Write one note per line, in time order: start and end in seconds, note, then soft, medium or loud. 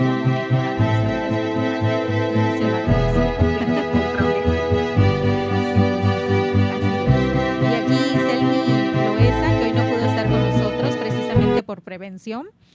0.00 0.81 C3 soft
0.00 0.81 G3 soft
0.00 0.25 C4 soft
0.00 2.88 C4 soft
0.00 0.51 C4 soft
0.00 0.25 E4 soft
0.00 2.84 E4 soft
0.00 0.24 G4 soft
0.00 0.24 E5 soft
0.25 0.33 C3 soft
0.25 0.50 C4 soft
0.25 1.30 E4 soft
0.25 0.52 G4 soft
0.25 0.52 E5 soft
0.52 0.60 C3 soft
0.52 0.77 C4 soft
0.52 1.03 C4 soft
0.52 0.79 G4 soft
0.52 0.78 E5 soft
0.78 1.03 A1 soft
0.78 2.90 A2 soft
0.78 0.87 A2 soft
0.78 1.04 C4 soft
0.78 1.04 A4 soft
0.78 1.04 E5 soft
1.04 1.12 A2 soft
1.04 1.56 C4 soft
1.04 1.30 C4 soft
1.04 1.31 A4 soft
1.04 1.31 E5 soft
1.30 1.38 A2 soft
1.30 1.55 C4 soft
1.30 2.34 E4 soft
1.30 1.57 A4 soft
1.30 1.57 E5 soft
1.55 1.64 A2 soft
1.55 1.81 C4 soft
1.55 2.07 C4 soft
1.55 1.83 A4 soft
1.55 1.83 E5 soft
1.82 1.90 A2 soft
1.82 2.90 E3 soft
1.82 2.08 C4 soft
1.82 2.09 A4 soft
1.82 2.07 E5 soft
2.08 2.16 A2 soft
2.08 2.60 C4 soft
2.08 2.33 C4 soft
2.08 2.32 A4 soft
2.08 2.33 E5 soft
2.34 2.42 A2 soft
2.34 2.60 C4 soft
2.34 3.39 E4 soft
2.34 2.60 A4 soft
2.34 2.61 E5 soft
2.61 2.69 A2 soft
2.61 2.90 C4 soft
2.61 2.87 C4 soft
2.61 2.88 A4 soft
2.61 2.87 E5 soft
2.87 3.12 E1 soft
2.87 5.00 E2 soft
2.87 2.96 E2 medium
2.87 3.13 B3 soft
2.87 6.90 B3 soft
2.87 4.98 G#4 medium
2.87 3.14 G#4 soft
2.87 3.13 E5 soft
3.14 3.22 E2 soft
3.14 3.66 B3 soft
3.14 3.39 B3 soft
3.14 3.40 G#4 soft
3.14 3.39 E5 soft
3.40 3.48 E2 medium
3.40 3.65 B3 soft
3.40 4.44 E4 soft
3.40 3.66 G#4 soft
3.40 3.66 E5 soft
3.66 3.75 E2 medium
3.66 3.91 B3 soft
3.66 4.18 B3 soft
3.66 3.92 G#4 soft
3.66 3.92 E5 soft
3.93 4.01 E2 soft
3.93 5.00 B2 soft
3.93 4.18 B3 medium
3.93 4.19 G#4 soft
3.93 4.17 E5 soft
4.19 4.28 E2 soft
4.19 4.44 B3 soft
4.19 4.71 B3 soft
4.19 4.43 G#4 soft
4.19 4.45 E5 soft
4.44 4.54 E2 medium
4.44 4.70 B3 soft
4.44 5.00 E4 soft
4.44 4.71 G#4 soft
4.44 4.72 E5 soft
4.71 4.79 E2 medium
4.71 4.96 B3 soft
4.71 5.24 B3 soft
4.71 4.98 G#4 soft
4.71 4.98 E5 soft
4.97 5.22 G1 medium
4.97 5.06 G2 medium
4.97 7.10 G2 medium
4.97 5.22 B3 medium
4.97 6.90 G4 medium
4.97 5.24 G4 medium
4.97 5.22 D5 medium
5.23 5.31 G2 medium
5.23 5.49 B3 soft
5.23 5.76 B3 soft
5.23 5.50 G4 soft
5.23 5.49 D5 soft
5.50 5.58 G2 medium
5.50 5.75 B3 soft
5.50 6.55 D4 soft
5.50 5.75 G4 soft
5.50 5.75 D5 soft
5.76 5.84 G2 medium
5.76 6.01 B3 soft
5.76 6.28 B3 soft
5.76 6.02 G4 soft
5.76 6.02 D5 soft
6.02 6.10 G2 medium
6.02 7.11 D3 soft
6.02 6.28 B3 medium
6.02 6.27 G4 medium
6.02 6.27 D5 medium
6.28 6.36 G2 medium
6.28 6.54 B3 soft
6.28 6.81 B3 soft
6.28 6.54 G4 soft
6.28 6.54 D5 medium
6.55 6.63 G2 medium
6.55 6.80 B3 medium
6.55 7.10 D4 soft
6.55 6.80 G4 medium
6.55 6.81 D5 medium
6.81 6.89 G2 medium
6.81 7.07 B3 soft
6.81 7.10 B3 soft
6.81 7.07 G4 medium
6.81 7.08 D5 soft
7.07 7.32 C2 medium
7.07 7.16 C3 medium
7.07 9.22 C3 medium
7.07 7.33 C4 medium
7.07 10.24 C4 medium
7.07 10.23 E4 medium
7.07 7.33 G4 medium
7.07 7.34 E5 medium
7.34 7.42 C3 medium
7.34 7.60 C4 soft
7.34 7.86 C4 soft
7.34 7.60 G4 medium
7.34 7.59 E5 medium
7.60 7.68 C3 medium
7.60 7.86 C4 medium
7.60 8.66 E4 soft
7.60 7.86 G4 soft
7.60 7.87 E5 medium
7.87 7.95 C3 medium
7.87 8.40 C4 soft
7.87 8.13 C4 soft
7.87 8.13 G4 soft
7.87 8.12 E5 medium
8.13 8.22 C3 medium
8.13 9.22 G3 soft
8.13 8.39 C4 medium
8.13 8.41 G4 soft
8.13 8.39 E5 medium
8.40 8.49 C3 soft
8.40 8.66 C4 soft
8.40 8.93 C4 soft
8.40 8.67 G4 soft
8.40 8.64 E5 soft
8.65 8.75 C3 medium
8.65 8.92 C4 soft
8.65 9.72 E4 soft
8.65 8.93 G4 soft
8.65 8.92 E5 soft
8.93 9.01 C3 medium
8.93 9.18 C4 soft
8.93 9.46 C4 soft
8.93 9.19 G4 soft
8.93 9.19 E5 soft
9.19 9.45 A1 medium
9.19 9.27 A2 medium
9.19 10.30 A2 soft
9.19 9.45 C4 soft
9.19 9.44 A4 soft
9.19 9.44 E5 soft
9.45 9.54 A2 soft
9.45 9.72 C4 soft
9.45 10.00 C4 soft
9.45 9.72 A4 soft
9.45 9.72 E5 soft
9.73 9.81 A2 soft
9.73 10.00 C4 soft
9.73 10.30 E4 soft
9.73 9.99 A4 soft
9.73 9.99 E5 soft
10.00 10.08 A2 soft
10.00 10.27 C4 soft
10.00 10.27 A4 soft
10.00 10.27 E5 soft
10.26 10.53 B1 soft
10.26 10.36 B2 soft
10.26 11.40 B2 soft
10.26 11.09 A3 soft
10.26 10.54 B3 soft
10.26 11.09 D#4 soft
10.26 10.53 A4 soft
10.26 10.55 D#5 soft
10.54 10.63 B2 soft
10.54 10.81 B3 soft
10.54 11.10 B3 soft
10.54 10.81 A4 soft
10.54 10.82 D#5 soft
10.82 10.90 B2 soft
10.82 11.09 B3 soft
10.82 11.40 D#4 soft
10.82 11.07 A4 soft
10.82 11.09 D#5 soft
11.09 11.17 B2 soft
11.09 11.35 B3 soft
11.09 11.36 A4 soft
11.09 11.37 D#5 soft
11.36 11.44 E1 medium
11.36 11.44 E2 medium
11.36 11.59 E2 soft
11.36 11.59 E3 medium
11.36 11.59 G#3 medium
11.36 11.59 B3 medium
11.36 11.59 G#4 medium
11.36 11.59 B4 medium
11.56 11.59 B2 soft